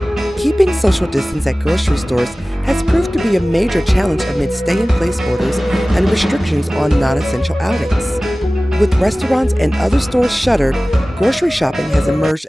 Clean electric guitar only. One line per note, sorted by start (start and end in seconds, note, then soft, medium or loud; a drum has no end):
0.17 0.28 G#3 medium
0.17 0.28 B3 medium
0.17 0.29 E4 medium
0.67 0.78 G#3 medium
0.67 0.79 C#4 medium
0.67 0.79 E4 medium
1.17 1.29 G#3 medium
1.17 1.29 C#4 medium
1.17 1.29 E4 medium
1.67 1.79 G#3 medium
1.67 1.79 C#4 loud
1.67 1.79 E4 loud
2.18 2.29 G#3 medium
2.18 2.29 C#4 medium
2.18 2.30 E4 medium
2.68 2.79 F#3 medium
2.68 2.80 A#3 medium
2.68 2.80 E4 loud
3.18 3.30 F#3 medium
3.18 3.30 A#3 medium
3.18 3.31 E4 loud
3.68 3.80 F#3 medium
3.68 3.80 A#3 medium
3.68 3.81 E4 loud
4.19 4.30 F#3 medium
4.19 4.31 A#3 medium
4.19 4.31 E4 medium
4.69 4.81 F#3 medium
4.69 4.81 B3 medium
4.69 4.82 D#4 medium
5.19 5.31 F#3 medium
5.19 5.31 B3 medium
5.19 5.32 D#4 medium
5.39 muted clean electric guitar stroke soft
5.70 5.81 F#3 medium
5.70 5.82 B3 medium
5.70 5.82 D#4 medium
6.20 6.31 F#3 medium
6.20 6.32 B3 medium
6.20 6.32 D#4 medium
6.70 6.82 G#3 medium
6.70 6.82 B3 medium
6.70 6.83 E4 medium
7.21 7.32 G#3 medium
7.21 7.33 B3 medium
7.21 7.33 E4 medium
7.71 7.82 G#3 loud
7.71 7.83 B3 medium
7.71 7.83 E4 medium
8.22 8.33 G#3 medium
8.22 8.33 B3 medium
8.22 8.34 E4 medium
8.72 8.83 G#3 medium
8.72 8.83 C#4 medium
8.72 8.84 E4 medium
9.22 9.33 G#3 medium
9.22 9.34 C#4 medium
9.22 9.34 E4 medium
9.72 9.84 G#3 medium
9.72 9.84 C#4 medium
9.72 9.85 E4 loud
10.22 10.34 G#3 medium
10.22 10.34 C#4 medium
10.22 10.35 E4 medium
10.72 10.84 F#3 medium
10.72 10.85 A#3 medium
10.72 10.85 E4 loud
11.23 11.34 F#3 medium
11.23 11.35 A#3 medium
11.23 11.35 E4 medium
11.73 11.85 F#3 medium
11.73 11.85 A#3 medium
11.73 11.86 E4 loud
12.24 12.31 F#3 medium
12.24 12.31 A#3 medium
12.24 12.31 E4 medium